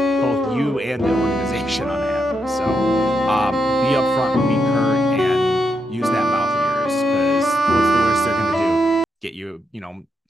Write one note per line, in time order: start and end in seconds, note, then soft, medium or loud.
0.00 1.00 D2 soft
0.00 1.01 D3 soft
0.00 1.01 F#3 soft
0.00 1.01 A3 soft
0.00 0.72 C#4 medium
0.00 1.01 C#4 soft
0.00 1.01 E4 medium
0.00 0.33 F#4 soft
0.18 0.71 G#4 soft
0.46 0.89 A4 soft
0.74 1.01 B4 soft
0.99 2.66 C#2 medium
0.99 2.67 E3 medium
0.99 2.68 G3 soft
0.99 1.83 B3 medium
0.99 2.68 B4 soft
1.04 2.69 E4 medium
1.81 1.87 C#4 medium
1.81 2.34 D4 medium
2.32 2.45 A3 medium
2.43 3.51 C4 medium
2.65 4.34 C2 soft
2.65 4.34 C3 soft
2.65 4.33 F#3 soft
2.65 4.36 A#3 soft
2.70 4.36 E4 medium
3.52 4.38 C4 medium
4.34 7.68 B2 medium
4.34 7.69 D3 medium
4.34 7.68 F#3 soft
4.34 5.99 A3 soft
4.34 5.18 C#4 medium
4.34 7.69 C#5 soft
5.18 5.80 F#4 medium
6.00 7.68 A3 soft
6.00 7.68 B3 soft
6.00 6.88 D4 medium
6.00 7.69 E4 soft
6.00 7.68 F#4 soft
6.86 7.45 C#4 medium
7.43 8.55 D4 loud
7.68 9.04 E2 medium
7.68 9.04 E3 soft
7.68 9.04 G3 soft
7.68 9.04 D4 soft
7.68 9.04 F#4 medium
8.54 9.04 E4 medium